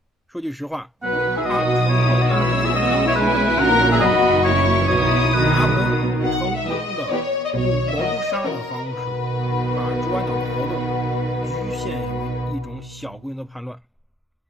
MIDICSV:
0, 0, Header, 1, 7, 480
1, 0, Start_track
1, 0, Key_signature, 5, "major"
1, 0, Tempo, 428571
1, 1156, Time_signature, 3, 2, 24, 8
1, 4983, Tempo, 443131
1, 8823, Tempo, 480769
1, 14537, End_track
2, 0, Start_track
2, 0, Title_t, "Violin section"
2, 0, Program_c, 0, 48
2, 1636, Note_on_c, 0, 87, 50
2, 2556, Note_off_c, 0, 87, 0
2, 2607, Note_on_c, 0, 88, 55
2, 3554, Note_on_c, 0, 80, 60
2, 3557, Note_off_c, 0, 88, 0
2, 4017, Note_on_c, 0, 82, 65
2, 4030, Note_off_c, 0, 80, 0
2, 4497, Note_off_c, 0, 82, 0
2, 4499, Note_on_c, 0, 83, 66
2, 4971, Note_on_c, 0, 85, 64
2, 4981, Note_off_c, 0, 83, 0
2, 5452, Note_off_c, 0, 85, 0
2, 5454, Note_on_c, 0, 87, 64
2, 6670, Note_off_c, 0, 87, 0
2, 6914, Note_on_c, 0, 78, 60
2, 7245, Note_off_c, 0, 78, 0
2, 7291, Note_on_c, 0, 76, 46
2, 7396, Note_on_c, 0, 75, 57
2, 7399, Note_off_c, 0, 76, 0
2, 7864, Note_on_c, 0, 73, 58
2, 7866, Note_off_c, 0, 75, 0
2, 8222, Note_off_c, 0, 73, 0
2, 8236, Note_on_c, 0, 75, 54
2, 8281, Note_off_c, 0, 75, 0
2, 8329, Note_on_c, 0, 73, 63
2, 8687, Note_off_c, 0, 73, 0
2, 8704, Note_on_c, 0, 76, 53
2, 8817, Note_on_c, 0, 75, 64
2, 8824, Note_off_c, 0, 76, 0
2, 9167, Note_off_c, 0, 75, 0
2, 9170, Note_on_c, 0, 73, 43
2, 9287, Note_on_c, 0, 70, 41
2, 9288, Note_off_c, 0, 73, 0
2, 9773, Note_on_c, 0, 71, 36
2, 9776, Note_off_c, 0, 70, 0
2, 13203, Note_off_c, 0, 71, 0
2, 14537, End_track
3, 0, Start_track
3, 0, Title_t, "Oboe"
3, 0, Program_c, 1, 68
3, 1146, Note_on_c, 1, 78, 56
3, 1486, Note_off_c, 1, 78, 0
3, 1534, Note_on_c, 1, 76, 52
3, 1633, Note_on_c, 1, 75, 53
3, 1649, Note_off_c, 1, 76, 0
3, 2110, Note_off_c, 1, 75, 0
3, 2117, Note_on_c, 1, 73, 54
3, 2488, Note_on_c, 1, 75, 55
3, 2505, Note_off_c, 1, 73, 0
3, 2587, Note_on_c, 1, 73, 60
3, 2603, Note_off_c, 1, 75, 0
3, 2973, Note_on_c, 1, 76, 64
3, 2990, Note_off_c, 1, 73, 0
3, 3077, Note_off_c, 1, 76, 0
3, 3083, Note_on_c, 1, 75, 71
3, 3430, Note_off_c, 1, 75, 0
3, 3444, Note_on_c, 1, 73, 72
3, 3496, Note_off_c, 1, 73, 0
3, 3536, Note_on_c, 1, 71, 79
3, 4023, Note_on_c, 1, 78, 92
3, 4040, Note_off_c, 1, 71, 0
3, 4382, Note_off_c, 1, 78, 0
3, 4388, Note_on_c, 1, 76, 79
3, 4475, Note_off_c, 1, 76, 0
3, 4481, Note_on_c, 1, 75, 78
3, 4962, Note_off_c, 1, 75, 0
3, 4978, Note_on_c, 1, 73, 75
3, 5443, Note_off_c, 1, 73, 0
3, 5449, Note_on_c, 1, 73, 75
3, 5948, Note_on_c, 1, 71, 60
3, 5964, Note_off_c, 1, 73, 0
3, 6674, Note_off_c, 1, 71, 0
3, 14537, End_track
4, 0, Start_track
4, 0, Title_t, "Violin section"
4, 0, Program_c, 2, 48
4, 1165, Note_on_c, 2, 71, 48
4, 1497, Note_off_c, 2, 71, 0
4, 1529, Note_on_c, 2, 68, 40
4, 1641, Note_on_c, 2, 66, 49
4, 1643, Note_off_c, 2, 68, 0
4, 2110, Note_off_c, 2, 66, 0
4, 2121, Note_on_c, 2, 64, 49
4, 2475, Note_off_c, 2, 64, 0
4, 2483, Note_on_c, 2, 66, 50
4, 2602, Note_off_c, 2, 66, 0
4, 2606, Note_on_c, 2, 64, 58
4, 2959, Note_on_c, 2, 68, 56
4, 2963, Note_off_c, 2, 64, 0
4, 3070, Note_on_c, 2, 66, 66
4, 3076, Note_off_c, 2, 68, 0
4, 3423, Note_off_c, 2, 66, 0
4, 3431, Note_on_c, 2, 64, 58
4, 3522, Note_off_c, 2, 64, 0
4, 3536, Note_on_c, 2, 64, 68
4, 4011, Note_off_c, 2, 64, 0
4, 4030, Note_on_c, 2, 70, 79
4, 4379, Note_on_c, 2, 68, 65
4, 4385, Note_off_c, 2, 70, 0
4, 4498, Note_off_c, 2, 68, 0
4, 4510, Note_on_c, 2, 66, 73
4, 4983, Note_on_c, 2, 64, 68
4, 4986, Note_off_c, 2, 66, 0
4, 5448, Note_off_c, 2, 64, 0
4, 5461, Note_on_c, 2, 64, 66
4, 5941, Note_off_c, 2, 64, 0
4, 5970, Note_on_c, 2, 63, 49
4, 6685, Note_off_c, 2, 63, 0
4, 7412, Note_on_c, 2, 71, 35
4, 7415, Note_on_c, 2, 67, 35
4, 7499, Note_off_c, 2, 71, 0
4, 7502, Note_off_c, 2, 67, 0
4, 7874, Note_on_c, 2, 71, 36
4, 7878, Note_on_c, 2, 67, 35
4, 7961, Note_off_c, 2, 71, 0
4, 7965, Note_off_c, 2, 67, 0
4, 8833, Note_on_c, 2, 70, 36
4, 8842, Note_on_c, 2, 66, 39
4, 8912, Note_off_c, 2, 70, 0
4, 8922, Note_off_c, 2, 66, 0
4, 9282, Note_on_c, 2, 70, 29
4, 9287, Note_on_c, 2, 66, 31
4, 9362, Note_off_c, 2, 70, 0
4, 9367, Note_off_c, 2, 66, 0
4, 9775, Note_on_c, 2, 71, 29
4, 9781, Note_on_c, 2, 66, 30
4, 13206, Note_off_c, 2, 71, 0
4, 13211, Note_off_c, 2, 66, 0
4, 14537, End_track
5, 0, Start_track
5, 0, Title_t, "Viola section"
5, 0, Program_c, 3, 48
5, 1151, Note_on_c, 3, 54, 33
5, 1151, Note_on_c, 3, 59, 36
5, 1266, Note_off_c, 3, 54, 0
5, 1266, Note_off_c, 3, 59, 0
5, 1277, Note_on_c, 3, 63, 30
5, 1281, Note_on_c, 3, 51, 27
5, 1397, Note_off_c, 3, 63, 0
5, 1399, Note_off_c, 3, 51, 0
5, 1404, Note_on_c, 3, 54, 35
5, 1404, Note_on_c, 3, 59, 31
5, 1521, Note_off_c, 3, 54, 0
5, 1521, Note_off_c, 3, 59, 0
5, 1532, Note_on_c, 3, 51, 33
5, 1532, Note_on_c, 3, 63, 34
5, 1644, Note_off_c, 3, 51, 0
5, 1644, Note_off_c, 3, 63, 0
5, 1645, Note_on_c, 3, 54, 35
5, 1645, Note_on_c, 3, 59, 35
5, 1752, Note_off_c, 3, 54, 0
5, 1752, Note_off_c, 3, 59, 0
5, 1754, Note_on_c, 3, 63, 36
5, 1758, Note_on_c, 3, 51, 35
5, 1875, Note_off_c, 3, 63, 0
5, 1875, Note_on_c, 3, 54, 36
5, 1876, Note_on_c, 3, 59, 33
5, 1877, Note_off_c, 3, 51, 0
5, 1983, Note_on_c, 3, 63, 37
5, 1987, Note_on_c, 3, 51, 36
5, 1996, Note_off_c, 3, 54, 0
5, 1997, Note_off_c, 3, 59, 0
5, 2110, Note_off_c, 3, 63, 0
5, 2111, Note_on_c, 3, 59, 37
5, 2113, Note_off_c, 3, 51, 0
5, 2114, Note_on_c, 3, 54, 38
5, 2226, Note_off_c, 3, 59, 0
5, 2228, Note_off_c, 3, 54, 0
5, 2238, Note_on_c, 3, 51, 36
5, 2239, Note_on_c, 3, 63, 36
5, 2354, Note_on_c, 3, 54, 37
5, 2356, Note_on_c, 3, 59, 37
5, 2360, Note_off_c, 3, 51, 0
5, 2360, Note_off_c, 3, 63, 0
5, 2471, Note_on_c, 3, 63, 39
5, 2473, Note_on_c, 3, 51, 42
5, 2478, Note_off_c, 3, 54, 0
5, 2479, Note_off_c, 3, 59, 0
5, 2584, Note_on_c, 3, 56, 45
5, 2587, Note_on_c, 3, 61, 44
5, 2596, Note_off_c, 3, 63, 0
5, 2597, Note_off_c, 3, 51, 0
5, 2704, Note_off_c, 3, 56, 0
5, 2705, Note_off_c, 3, 61, 0
5, 2706, Note_on_c, 3, 59, 38
5, 2708, Note_on_c, 3, 52, 37
5, 2818, Note_on_c, 3, 61, 43
5, 2819, Note_on_c, 3, 56, 44
5, 2833, Note_off_c, 3, 59, 0
5, 2835, Note_off_c, 3, 52, 0
5, 2941, Note_on_c, 3, 52, 43
5, 2945, Note_on_c, 3, 59, 41
5, 2949, Note_off_c, 3, 61, 0
5, 2950, Note_off_c, 3, 56, 0
5, 3066, Note_on_c, 3, 61, 44
5, 3070, Note_off_c, 3, 52, 0
5, 3071, Note_on_c, 3, 56, 50
5, 3072, Note_off_c, 3, 59, 0
5, 3180, Note_on_c, 3, 52, 44
5, 3180, Note_on_c, 3, 59, 44
5, 3183, Note_off_c, 3, 61, 0
5, 3186, Note_off_c, 3, 56, 0
5, 3294, Note_on_c, 3, 61, 49
5, 3295, Note_on_c, 3, 56, 47
5, 3307, Note_off_c, 3, 52, 0
5, 3308, Note_off_c, 3, 59, 0
5, 3421, Note_on_c, 3, 52, 53
5, 3424, Note_off_c, 3, 56, 0
5, 3424, Note_off_c, 3, 61, 0
5, 3428, Note_on_c, 3, 59, 51
5, 3535, Note_on_c, 3, 56, 53
5, 3535, Note_on_c, 3, 61, 47
5, 3547, Note_off_c, 3, 52, 0
5, 3550, Note_off_c, 3, 59, 0
5, 3654, Note_off_c, 3, 56, 0
5, 3654, Note_off_c, 3, 61, 0
5, 3658, Note_on_c, 3, 59, 51
5, 3660, Note_on_c, 3, 52, 49
5, 3772, Note_on_c, 3, 61, 46
5, 3773, Note_on_c, 3, 56, 52
5, 3785, Note_off_c, 3, 52, 0
5, 3785, Note_off_c, 3, 59, 0
5, 3887, Note_on_c, 3, 59, 51
5, 3888, Note_on_c, 3, 52, 53
5, 3901, Note_off_c, 3, 61, 0
5, 3902, Note_off_c, 3, 56, 0
5, 4006, Note_on_c, 3, 61, 57
5, 4012, Note_on_c, 3, 54, 54
5, 4018, Note_off_c, 3, 52, 0
5, 4018, Note_off_c, 3, 59, 0
5, 4117, Note_on_c, 3, 52, 48
5, 4121, Note_on_c, 3, 58, 47
5, 4128, Note_off_c, 3, 61, 0
5, 4130, Note_off_c, 3, 54, 0
5, 4228, Note_on_c, 3, 61, 54
5, 4229, Note_on_c, 3, 54, 52
5, 4251, Note_off_c, 3, 52, 0
5, 4253, Note_off_c, 3, 58, 0
5, 4352, Note_on_c, 3, 58, 53
5, 4356, Note_on_c, 3, 52, 51
5, 4366, Note_off_c, 3, 54, 0
5, 4366, Note_off_c, 3, 61, 0
5, 4475, Note_on_c, 3, 54, 54
5, 4478, Note_on_c, 3, 59, 53
5, 4487, Note_off_c, 3, 58, 0
5, 4489, Note_off_c, 3, 52, 0
5, 4591, Note_on_c, 3, 63, 50
5, 4593, Note_on_c, 3, 51, 49
5, 4599, Note_off_c, 3, 54, 0
5, 4600, Note_off_c, 3, 59, 0
5, 4713, Note_on_c, 3, 54, 49
5, 4719, Note_on_c, 3, 59, 52
5, 4726, Note_off_c, 3, 63, 0
5, 4727, Note_off_c, 3, 51, 0
5, 4834, Note_on_c, 3, 63, 53
5, 4836, Note_on_c, 3, 51, 58
5, 4847, Note_off_c, 3, 54, 0
5, 4851, Note_off_c, 3, 59, 0
5, 4960, Note_on_c, 3, 54, 50
5, 4964, Note_on_c, 3, 58, 51
5, 4969, Note_off_c, 3, 63, 0
5, 4971, Note_off_c, 3, 51, 0
5, 5082, Note_off_c, 3, 54, 0
5, 5084, Note_off_c, 3, 58, 0
5, 5085, Note_on_c, 3, 52, 49
5, 5086, Note_on_c, 3, 61, 47
5, 5206, Note_on_c, 3, 54, 45
5, 5208, Note_on_c, 3, 58, 45
5, 5214, Note_off_c, 3, 52, 0
5, 5215, Note_off_c, 3, 61, 0
5, 5332, Note_on_c, 3, 61, 50
5, 5333, Note_on_c, 3, 52, 46
5, 5337, Note_off_c, 3, 54, 0
5, 5338, Note_off_c, 3, 58, 0
5, 5456, Note_on_c, 3, 54, 46
5, 5456, Note_on_c, 3, 59, 50
5, 5462, Note_off_c, 3, 52, 0
5, 5462, Note_off_c, 3, 61, 0
5, 5575, Note_off_c, 3, 54, 0
5, 5576, Note_off_c, 3, 59, 0
5, 5576, Note_on_c, 3, 63, 38
5, 5579, Note_on_c, 3, 51, 39
5, 5699, Note_on_c, 3, 54, 45
5, 5699, Note_on_c, 3, 59, 44
5, 5705, Note_off_c, 3, 63, 0
5, 5707, Note_off_c, 3, 51, 0
5, 5827, Note_off_c, 3, 54, 0
5, 5827, Note_off_c, 3, 59, 0
5, 5828, Note_on_c, 3, 63, 41
5, 5830, Note_on_c, 3, 51, 44
5, 5939, Note_on_c, 3, 54, 47
5, 5948, Note_on_c, 3, 59, 48
5, 5952, Note_off_c, 3, 63, 0
5, 5953, Note_off_c, 3, 51, 0
5, 6058, Note_off_c, 3, 54, 0
5, 6060, Note_on_c, 3, 63, 44
5, 6062, Note_on_c, 3, 51, 43
5, 6063, Note_off_c, 3, 59, 0
5, 6185, Note_on_c, 3, 59, 44
5, 6188, Note_off_c, 3, 63, 0
5, 6189, Note_off_c, 3, 51, 0
5, 6189, Note_on_c, 3, 54, 45
5, 6310, Note_on_c, 3, 51, 48
5, 6311, Note_off_c, 3, 59, 0
5, 6312, Note_on_c, 3, 63, 49
5, 6313, Note_off_c, 3, 54, 0
5, 6424, Note_on_c, 3, 54, 45
5, 6425, Note_on_c, 3, 59, 47
5, 6433, Note_off_c, 3, 51, 0
5, 6434, Note_off_c, 3, 63, 0
5, 6542, Note_off_c, 3, 54, 0
5, 6542, Note_off_c, 3, 59, 0
5, 6549, Note_on_c, 3, 63, 46
5, 6551, Note_on_c, 3, 51, 42
5, 6674, Note_off_c, 3, 63, 0
5, 6675, Note_off_c, 3, 51, 0
5, 6679, Note_on_c, 3, 59, 43
5, 6682, Note_on_c, 3, 54, 43
5, 6799, Note_off_c, 3, 59, 0
5, 6800, Note_off_c, 3, 54, 0
5, 6800, Note_on_c, 3, 51, 47
5, 6800, Note_on_c, 3, 63, 50
5, 6918, Note_off_c, 3, 51, 0
5, 6918, Note_off_c, 3, 63, 0
5, 7380, Note_on_c, 3, 52, 37
5, 7380, Note_on_c, 3, 59, 35
5, 7466, Note_off_c, 3, 52, 0
5, 7467, Note_off_c, 3, 59, 0
5, 7854, Note_on_c, 3, 59, 36
5, 7856, Note_on_c, 3, 52, 37
5, 7941, Note_off_c, 3, 59, 0
5, 7943, Note_off_c, 3, 52, 0
5, 8809, Note_on_c, 3, 61, 39
5, 8810, Note_on_c, 3, 52, 36
5, 8890, Note_off_c, 3, 61, 0
5, 8891, Note_off_c, 3, 52, 0
5, 9277, Note_on_c, 3, 61, 29
5, 9283, Note_on_c, 3, 52, 31
5, 9357, Note_off_c, 3, 61, 0
5, 9363, Note_off_c, 3, 52, 0
5, 9763, Note_on_c, 3, 51, 31
5, 9766, Note_on_c, 3, 59, 29
5, 13194, Note_off_c, 3, 51, 0
5, 13197, Note_off_c, 3, 59, 0
5, 14537, End_track
6, 0, Start_track
6, 0, Title_t, "Cello section"
6, 0, Program_c, 4, 48
6, 1154, Note_on_c, 4, 47, 43
6, 3984, Note_off_c, 4, 47, 0
6, 4020, Note_on_c, 4, 46, 64
6, 4486, Note_on_c, 4, 42, 68
6, 4489, Note_off_c, 4, 46, 0
6, 5455, Note_on_c, 4, 47, 57
6, 5459, Note_off_c, 4, 42, 0
6, 5899, Note_off_c, 4, 47, 0
6, 5947, Note_on_c, 4, 51, 66
6, 6287, Note_off_c, 4, 51, 0
6, 6311, Note_on_c, 4, 49, 53
6, 6430, Note_on_c, 4, 47, 53
6, 6433, Note_off_c, 4, 49, 0
6, 6904, Note_off_c, 4, 47, 0
6, 6922, Note_on_c, 4, 47, 49
6, 7293, Note_off_c, 4, 47, 0
6, 8341, Note_on_c, 4, 47, 60
6, 8720, Note_off_c, 4, 47, 0
6, 9773, Note_on_c, 4, 47, 32
6, 13203, Note_off_c, 4, 47, 0
6, 14537, End_track
7, 0, Start_track
7, 0, Title_t, "Double bass section"
7, 0, Program_c, 5, 48
7, 1162, Note_on_c, 5, 35, 44
7, 3988, Note_off_c, 5, 35, 0
7, 4024, Note_on_c, 5, 34, 65
7, 4491, Note_off_c, 5, 34, 0
7, 4506, Note_on_c, 5, 30, 69
7, 5460, Note_on_c, 5, 35, 56
7, 5469, Note_off_c, 5, 30, 0
7, 6689, Note_off_c, 5, 35, 0
7, 6927, Note_on_c, 5, 35, 50
7, 7296, Note_off_c, 5, 35, 0
7, 8356, Note_on_c, 5, 35, 56
7, 8728, Note_off_c, 5, 35, 0
7, 9781, Note_on_c, 5, 35, 29
7, 13212, Note_off_c, 5, 35, 0
7, 14537, End_track
0, 0, End_of_file